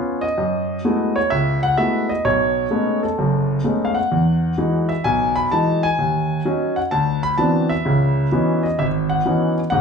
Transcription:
0.00 0.24 B3 soft
0.00 0.24 C#4 soft
0.00 0.24 F4 soft
0.21 1.18 D#5 medium
0.38 0.78 F#2 medium
0.85 1.17 G#3 soft
0.85 1.17 A3 soft
0.85 1.17 B3 soft
0.85 1.18 E4 soft
0.85 1.18 F#4 soft
1.16 1.31 C#5 medium
1.30 1.72 C#2 medium
1.30 1.60 E5 medium
1.63 1.77 F#5 medium
1.77 2.11 G#3 soft
1.77 2.11 A3 soft
1.77 2.11 B3 soft
1.77 2.11 E4 soft
1.77 2.11 F#4 soft
1.77 2.10 E5 medium
2.09 2.25 D#5 medium
2.25 2.65 B1 medium
2.25 2.99 C#5 medium
2.71 3.04 G#3 soft
2.71 3.04 A3 soft
2.71 3.04 B3 soft
2.71 3.04 C#4 soft
2.71 3.04 D#4 medium
3.03 3.60 A4 medium
3.18 3.59 F#1 medium
3.18 3.59 F#2 medium
3.64 3.97 G#3 soft
3.64 3.97 A3 soft
3.64 3.97 B3 soft
3.64 3.98 C#4 soft
3.64 3.98 D#4 soft
3.85 3.95 F5 medium
3.95 4.85 F#5 medium
4.12 4.52 E2 medium
4.58 4.91 E3 soft
4.58 4.91 F#3 soft
4.58 4.91 G#3 soft
4.58 4.91 D#4 medium
4.89 5.05 E5 medium
5.04 5.45 B1 medium
5.04 5.37 G#5 medium
5.36 5.51 B5 medium
5.51 5.85 E3 soft
5.51 5.85 F#3 soft
5.51 5.85 G#3 soft
5.51 5.85 D#4 soft
5.51 5.84 A5 medium
5.83 6.72 G#5 medium
5.99 6.39 D#2 medium
6.45 6.78 F#3 soft
6.45 6.78 C#4 soft
6.45 6.79 D#4 medium
6.76 6.81 F#5 medium
6.91 7.32 D2 medium
6.91 7.21 A5 medium
7.23 7.39 B5 medium
7.38 7.71 E3 soft
7.38 7.71 F#3 soft
7.38 7.71 B3 soft
7.38 7.71 C4 soft
7.38 7.72 D4 soft
7.38 7.67 A5 medium
7.69 8.66 E5 medium
7.85 8.26 C#2 medium
7.85 8.26 C#3 medium
8.32 8.65 E3 soft
8.32 8.65 F#3 soft
8.32 8.65 B3 soft
8.32 8.65 C#4 soft
8.32 8.65 D#4 medium
8.63 8.77 D#5 medium
8.79 9.19 G#1 medium
8.79 8.86 E5 medium
9.10 9.53 F#5 medium
9.25 9.58 E3 soft
9.25 9.58 F#3 soft
9.25 9.58 B3 soft
9.25 9.58 C#4 soft
9.25 9.59 D#4 soft
9.70 9.80 G#1 medium
9.70 9.80 G#2 medium
9.70 9.80 F#5 medium

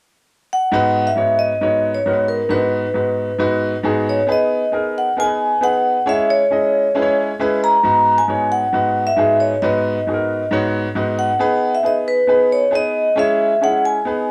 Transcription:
0.53 1.09 F#5 loud
0.72 1.07 G#2 loud
0.72 1.07 B3 medium
0.72 1.07 D#4 medium
0.72 1.08 F#4 medium
0.72 1.08 B4 loud
1.07 1.38 E5 medium
1.16 1.51 G#2 medium
1.16 1.52 B3 medium
1.16 1.52 D#4 medium
1.16 1.52 F#4 medium
1.16 1.52 C#5 medium
1.39 1.91 D#5 medium
1.61 1.96 G#2 medium
1.61 1.96 B3 medium
1.61 1.97 D#4 medium
1.61 1.97 F#4 medium
1.61 1.97 C#5 medium
1.95 2.26 C#5 medium
2.06 2.41 G#2 medium
2.06 2.41 B3 medium
2.06 2.41 D#4 medium
2.06 2.41 F#4 medium
2.06 2.12 A#4 medium
2.13 2.44 B4 medium
2.28 2.49 A#4 medium
2.49 2.85 G#2 medium
2.49 2.85 B3 medium
2.49 2.56 D4 medium
2.49 2.85 F#4 medium
2.49 3.36 B4 medium
2.49 2.85 B4 medium
2.55 2.88 D#4 medium
2.94 3.29 G#2 medium
2.94 3.29 B3 medium
2.94 3.30 D#4 medium
2.94 3.30 F#4 medium
2.94 3.30 B4 medium
3.38 3.74 G#2 medium
3.38 3.74 B3 medium
3.38 3.74 D#4 medium
3.38 3.74 F#4 medium
3.38 3.74 B4 loud
3.83 4.19 G#2 medium
3.83 4.19 B3 medium
3.83 4.19 D#4 medium
3.83 4.19 F#4 medium
3.83 4.19 G#4 medium
4.09 4.19 C#5 medium
4.27 4.63 B3 medium
4.27 4.63 D#4 medium
4.27 4.63 G#4 medium
4.27 4.64 B4 medium
4.32 4.99 D#5 medium
4.72 5.07 B3 medium
4.72 5.08 D#4 medium
4.72 5.08 G#4 medium
4.72 5.08 A#4 medium
4.98 5.08 F#5 medium
5.17 5.52 B3 medium
5.17 5.52 D#4 medium
5.17 5.53 G#4 medium
5.17 5.24 A#4 medium
5.17 5.65 G#5 loud
5.24 5.55 B4 medium
5.61 5.96 B3 medium
5.61 5.97 D#4 medium
5.61 5.97 G#4 medium
5.61 5.97 B4 medium
5.61 6.09 F#5 loud
6.06 6.41 G#3 medium
6.06 6.41 C#4 medium
6.06 6.41 E4 medium
6.06 6.42 G#4 medium
6.06 6.42 C#5 loud
6.06 6.31 E5 medium
6.30 7.15 C#5 medium
6.51 6.86 G#3 medium
6.51 6.86 C#4 medium
6.51 6.86 E4 medium
6.51 6.86 G#4 medium
6.51 6.86 D#5 medium
6.95 7.30 G#3 medium
6.95 7.30 C#4 medium
6.95 7.30 E4 medium
6.95 7.30 G#4 medium
6.95 7.02 B4 medium
7.02 7.34 C#5 medium
7.39 7.74 G#3 medium
7.39 7.75 C#4 medium
7.39 7.75 E4 medium
7.39 7.75 G#4 medium
7.39 7.75 B4 loud
7.64 8.20 A#5 loud
7.83 8.19 G#2 medium
7.83 8.19 B3 medium
7.83 8.19 D#4 medium
7.83 8.19 F#4 medium
7.83 8.19 B4 medium
8.18 8.53 G#5 medium
8.28 8.63 G#2 medium
8.28 8.63 B3 medium
8.28 8.64 D#4 medium
8.28 8.64 F#4 medium
8.28 8.64 C#5 medium
8.52 9.09 F#5 medium
8.73 9.08 G#2 medium
8.73 9.08 B3 medium
8.73 9.08 D#4 medium
8.73 9.08 F#4 medium
8.73 9.09 B4 medium
9.07 9.41 E5 medium
9.16 9.52 G#2 medium
9.16 9.52 B3 medium
9.16 9.52 D#4 medium
9.16 9.53 F#4 medium
9.16 9.53 G#4 medium
9.40 9.63 C#5 medium
9.62 9.97 G#2 medium
9.62 9.97 B3 medium
9.62 9.97 D#4 medium
9.62 9.97 F#4 medium
9.62 9.98 B4 loud
9.62 10.47 D#5 medium
10.07 10.41 G#2 medium
10.07 10.42 B3 medium
10.07 10.42 D#4 medium
10.07 10.42 F#4 medium
10.07 10.13 G#4 medium
10.14 10.45 A#4 medium
10.51 10.86 G#2 medium
10.51 10.86 B3 medium
10.51 10.86 D#4 medium
10.51 10.86 F#4 medium
10.51 10.87 C#5 loud
10.95 11.30 G#2 medium
10.95 11.30 B3 medium
10.95 11.30 D#4 medium
10.95 11.30 F#4 medium
10.95 11.31 B4 medium
11.19 11.76 F#5 medium
11.39 11.74 B3 medium
11.39 11.74 D#4 medium
11.39 11.75 G#4 medium
11.39 11.75 B4 loud
11.75 11.79 E5 medium
11.83 12.18 B3 medium
11.83 12.19 D#4 medium
11.83 12.19 G#4 medium
11.83 12.19 B4 medium
11.83 12.08 D#5 medium
12.08 12.49 B4 medium
12.27 12.63 B3 medium
12.27 12.63 D#4 medium
12.27 12.63 G#4 medium
12.27 12.63 B4 medium
12.52 12.75 C#5 medium
12.71 13.07 B3 medium
12.71 13.07 D#4 medium
12.71 13.07 G#4 medium
12.71 13.08 B4 medium
12.75 13.20 D#5 medium
13.15 13.51 G#3 medium
13.15 13.51 C#4 medium
13.15 13.52 E4 medium
13.15 13.52 G#4 medium
13.15 13.52 C#5 medium
13.15 13.64 E5 medium
13.61 13.96 G#3 medium
13.61 13.96 C#4 medium
13.61 13.67 D#4 soft
13.61 13.97 G#4 medium
13.61 13.97 C#5 medium
13.61 13.84 F#5 medium
13.67 13.99 E4 medium
13.85 14.30 G#5 medium
14.05 14.30 B3 medium
14.05 14.30 D#4 medium
14.05 14.30 G#4 medium
14.05 14.30 B4 medium

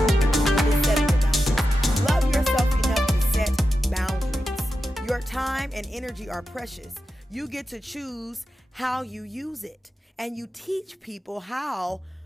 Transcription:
0.09 0.20 G4 loud
0.09 0.17 A#4 loud
0.09 kick loud
0.09 closed hi-hat medium
0.09 shaker soft
0.21 0.30 D4 medium
0.21 closed hi-hat soft
0.21 high conga medium
0.33 0.42 G1 medium
0.33 0.42 D4 medium
0.33 1.05 D4 medium
0.33 open hi-hat loud
0.33 low conga loud
0.33 shaker medium
0.46 0.55 G1 medium
0.46 0.55 G4 medium
0.46 clap soft
0.46 closed hi-hat soft
0.46 shaker soft
0.58 0.67 D4 medium
0.58 kick loud
0.58 clap loud
0.58 closed hi-hat medium
0.58 shaker soft
0.71 0.80 G1 medium
0.71 0.80 D4 medium
0.71 closed hi-hat soft
0.83 0.92 G1 medium
0.83 0.92 D4 medium
0.83 open hi-hat medium
0.83 high conga medium
0.83 shaker medium
0.96 1.05 G1 medium
0.96 1.99 D4 medium
0.96 closed hi-hat soft
0.96 shaker soft
1.09 kick loud
1.09 closed hi-hat medium
1.09 shaker soft
1.21 closed hi-hat soft
1.34 1.42 G1 medium
1.34 open hi-hat loud
1.34 shaker medium
1.46 1.55 G1 medium
1.46 closed hi-hat soft
1.46 high conga medium
1.46 shaker soft
1.58 kick loud
1.58 clap loud
1.58 closed hi-hat medium
1.58 shaker soft
1.71 closed hi-hat soft
1.83 1.92 G1 medium
1.83 open hi-hat medium
1.83 low conga medium
1.83 shaker medium
1.96 2.05 G2 medium
1.96 closed hi-hat soft
1.96 shaker soft
2.08 2.17 C5 medium
2.08 kick loud
2.08 closed hi-hat medium
2.21 2.30 C4 medium
2.21 closed hi-hat soft
2.33 2.42 C2 medium
2.33 2.42 C4 medium
2.33 closed hi-hat medium
2.46 2.55 C2 medium
2.46 2.55 C5 medium
2.46 closed hi-hat soft
2.59 2.67 C4 medium
2.59 kick loud
2.59 closed hi-hat medium
2.71 2.80 C2 medium
2.71 2.80 C4 medium
2.71 closed hi-hat soft
2.84 2.92 C2 medium
2.84 2.92 C4 medium
2.84 closed hi-hat medium
2.96 3.05 C2 medium
2.96 3.99 D5 medium
2.96 closed hi-hat soft
3.09 kick loud
3.09 closed hi-hat medium
3.21 closed hi-hat soft
3.34 3.42 C2 medium
3.34 closed hi-hat soft
3.46 3.55 C2 medium
3.46 closed hi-hat soft
3.59 kick loud
3.59 closed hi-hat medium
3.71 closed hi-hat soft
3.84 3.92 C2 medium
3.84 closed hi-hat medium
3.96 4.05 C2 medium
3.96 closed hi-hat soft
4.09 4.17 G4 loud
4.09 kick loud
4.09 closed hi-hat medium
4.21 4.30 C4 medium
4.21 closed hi-hat soft
4.34 4.42 C2 medium
4.34 4.42 C4 medium
4.34 closed hi-hat medium
4.46 4.55 C2 medium
4.46 4.55 G4 medium
4.46 closed hi-hat soft
4.59 4.67 C4 medium
4.59 kick loud
4.59 closed hi-hat medium
4.71 4.80 C2 medium
4.71 4.80 C4 medium
4.71 closed hi-hat soft
4.84 4.92 C2 medium
4.84 4.92 C4 medium
4.84 closed hi-hat medium
4.96 5.05 C2 medium
4.96 5.99 A4 medium
4.96 closed hi-hat soft
5.09 kick loud
5.09 closed hi-hat medium
5.21 closed hi-hat soft
5.34 5.42 C2 medium
5.34 closed hi-hat soft
5.46 5.55 C2 medium
5.46 closed hi-hat soft
5.59 kick medium
5.59 closed hi-hat medium
5.71 closed hi-hat soft
5.84 5.92 C2 medium
5.84 closed hi-hat medium
5.96 6.05 C2 medium
5.96 closed hi-hat soft
6.09 6.17 F4 loud
6.09 kick loud
6.09 closed hi-hat medium
6.21 6.30 F3 medium
6.21 closed hi-hat soft
6.34 6.42 F2 medium
6.34 6.42 F3 medium
6.34 closed hi-hat medium
6.46 6.55 F2 medium
6.46 6.55 F4 medium
6.46 closed hi-hat soft
6.58 6.67 F3 medium
6.58 kick medium
6.58 closed hi-hat medium
6.71 6.80 F2 medium
6.71 6.80 F3 medium
6.71 closed hi-hat soft
6.83 6.92 F2 medium
6.83 6.92 F3 medium
6.83 closed hi-hat medium
6.96 7.05 F2 medium
6.96 7.99 G4 medium
6.96 closed hi-hat soft
7.08 kick loud
7.08 closed hi-hat medium
7.21 closed hi-hat soft
7.34 7.42 F2 medium
7.34 closed hi-hat soft
7.46 7.55 F2 medium
7.46 closed hi-hat soft
7.58 kick loud
7.58 closed hi-hat medium
7.71 closed hi-hat soft
7.83 7.92 F2 medium
7.83 closed hi-hat medium
7.96 8.05 F2 medium
7.96 closed hi-hat soft
8.08 8.17 A4 loud
8.08 kick loud
8.08 closed hi-hat medium
8.21 8.30 C4 medium
8.21 closed hi-hat soft
8.33 8.42 F2 medium
8.33 8.42 C4 medium
8.33 closed hi-hat medium
8.46 8.55 F2 medium
8.46 8.55 F4 medium
8.46 closed hi-hat soft
8.58 8.67 C4 medium
8.58 kick medium
8.58 closed hi-hat medium
8.71 8.80 F2 medium
8.71 8.80 C4 medium
8.71 closed hi-hat soft
8.83 8.92 F2 medium
8.83 8.92 C4 medium
8.83 closed hi-hat medium
8.96 9.05 F2 medium
8.96 9.99 D#4 medium
8.96 closed hi-hat soft
9.08 kick loud
9.08 closed hi-hat medium
9.21 closed hi-hat soft
9.34 9.48 F2 medium
9.34 closed hi-hat soft
9.46 9.55 F1 medium
9.46 closed hi-hat soft
9.58 kick medium
9.58 closed hi-hat medium
9.71 closed hi-hat soft
9.84 9.92 F2 medium
9.84 closed hi-hat medium
9.96 10.05 F2 medium
9.96 closed hi-hat soft

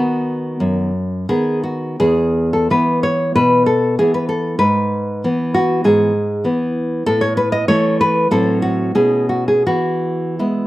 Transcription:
0.00 0.90 D#3 soft
0.00 0.90 B3 medium
0.00 1.24 F#4 medium
0.60 1.25 F#2 medium
1.29 1.96 D#3 soft
1.29 1.95 B3 soft
1.29 1.62 G#4 medium
1.64 1.98 F#4 medium
2.00 2.67 E2 medium
2.00 2.50 G#4 medium
2.53 2.69 A4 medium
2.70 3.63 E3 soft
2.70 3.64 B3 medium
2.70 3.01 B4 medium
3.03 3.34 C#5 medium
3.35 3.96 B2 medium
3.35 3.66 B4 medium
3.66 3.96 A4 medium
3.99 4.57 E3 soft
3.99 4.57 B3 soft
3.99 4.14 G#4 medium
4.14 4.28 B4 medium
4.29 4.58 A4 medium
4.59 5.22 G#2 medium
4.59 5.50 B4 medium
5.24 6.11 E3 medium
5.24 6.11 B3 medium
5.54 5.84 F#4 medium
5.84 6.43 G#2 medium
5.84 6.43 G#4 medium
6.44 7.02 E3 soft
6.44 7.03 B3 medium
7.06 7.67 A2 medium
7.06 7.22 A4 loud
7.21 7.37 C#5 medium
7.37 7.52 B4 medium
7.52 7.68 D#5 medium
7.68 8.27 E3 medium
7.68 8.27 A3 medium
7.68 7.99 C#5 loud
8.01 8.30 B4 medium
8.31 8.93 A2 medium
8.31 8.90 F#3 medium
8.31 8.91 C4 medium
8.31 8.61 A4 medium
8.62 8.93 F#4 medium
8.95 9.64 B2 medium
8.95 9.62 A3 soft
8.95 9.63 C#4 soft
8.95 9.28 G#4 medium
9.29 9.47 F#4 medium
9.48 9.66 G#4 medium
9.66 10.38 E3 medium
9.66 10.37 F#4 medium
10.39 10.67 G#3 soft
10.39 10.67 B3 soft
10.39 10.67 E4 medium

